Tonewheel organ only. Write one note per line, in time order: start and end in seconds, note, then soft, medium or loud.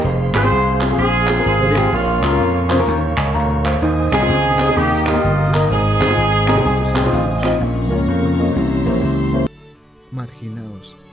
0.05 1.92 G#4 medium
0.05 1.92 C5 medium
0.05 3.79 F5 medium
0.05 1.92 C6 medium
1.93 3.80 A#4 medium
1.93 3.80 C#5 medium
1.93 3.80 C#6 medium
3.83 4.76 C5 medium
3.83 5.70 D#5 medium
3.83 4.76 G#5 medium
3.83 7.57 D#6 medium
4.77 5.70 A#4 medium
4.77 5.70 G5 medium
5.71 7.59 C5 medium
5.71 7.59 D#5 medium
5.71 7.59 G#5 medium
7.59 8.51 F3 soft
7.59 8.52 A#3 soft
7.59 7.90 C#4 soft
7.90 8.52 C#4 medium
7.90 8.52 F4 medium
7.90 8.35 A#4 loud
8.55 9.47 E3 soft
8.55 9.03 A#3 medium
8.55 9.47 C#4 medium
8.55 9.03 E4 medium
8.55 9.02 G4 medium
9.03 9.47 A#3 medium
9.03 9.47 E4 medium
9.03 9.47 G4 medium